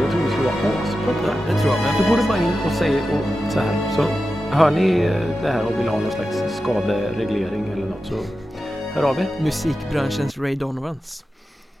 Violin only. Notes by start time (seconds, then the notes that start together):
Already playing: C#5
1.04 B4
1.48 B5
2.34 A5
3.22 E5
4.53 F#5
4.98 G#5
8.55 A#5
9.44 G#5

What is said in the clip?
Jag tror vi skulle vara asbra på det här. det tror jag men Då går det bara in och säger och så här. Så Mm. Hör ni det här och vill ha någon slags skadereglering eller något så hör av er. Musikbranschens Ray Donovans